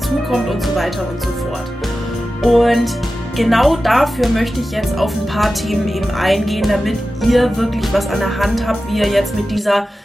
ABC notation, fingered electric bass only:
X:1
M:4/4
L:1/16
Q:1/4=100
K:Bbmix
V:1 name="Fingered electric bass" clef=bass
B,,,3 B,,,3 B,,,2 B,,,4 A,,,2 A,,,2 | B,,,3 B,,,3 B,,,2 B,,,4 A,,,2 D,,2 | E,,3 E,,3 E,,2 E,,4 D,,2 B,,,2 | C,,3 C,,3 C,,2 C,,4 B,,,2 A,,,2 |]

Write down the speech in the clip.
zukommt und so weiter und so fort. Und genau dafür möchte ich jetzt auf ein paar Themen eben eingehen, damit ihr wirklich was an der Hand habt, wie ihr jetzt mit dieser